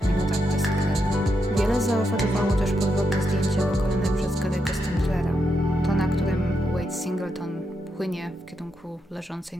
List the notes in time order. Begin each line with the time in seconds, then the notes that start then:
Already playing: G3 D4 F#4 A4 B4 E5 F#5 A5
0.02 G1 G3 A4, kick, shaker
0.19 shaker
0.34 shaker
0.50 shaker
0.65 finger snap, shaker
0.81 shaker
0.95 kick, shaker
1.10 G3 F#4 A4 B4, shaker
1.26 G2, kick, shaker
1.43 shaker
1.55 G3 F#4 A4 B4, kick, shaker
1.74 shaker
1.89 shaker
2.05 shaker
2.17 B1 G3 F#4 A4 B4, finger snap, shaker
2.32 G3 F#4, shaker
2.37 A4 B4
2.50 G1, kick, shaker
2.66 shaker
2.81 shaker
2.97 shaker
3.12 finger snap, shaker
3.29 shaker
3.43 shaker
3.57 G3 F#4 A4, shaker
3.61 D5
3.74 B1, kick, shaker
3.91 shaker
4.03 G3 F#4 A4 D5, kick, shaker
4.21 D2, shaker
4.36 shaker
4.53 shaker
4.66 finger snap, kick, shaker
4.83 shaker
4.91 E3 D4
4.97 E1 E3 G3 B3 D4 F#4 G4 A4 F#5, kick
5.03 A4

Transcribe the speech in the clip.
minutach bez tlenu. Wiele zaoferowało też podwodne zdjęcie wykonane przez Garego Stemplera, to na którym Wade Singleton płynie w kierunku leżącej